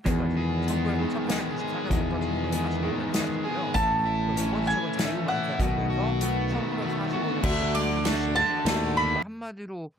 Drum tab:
CC |------|------|------|------|
RD |------|------|------|------|
HH |x-x-x-|x-x-x-|x-x-x-|x-x---|
SD |----o-|----o-|----o-|------|
BD |o-----|o-----|o-----|o-----|

CC |x-----|
RD |-xx-x-|
HH |------|
SD |--o-o-|
BD |o-----|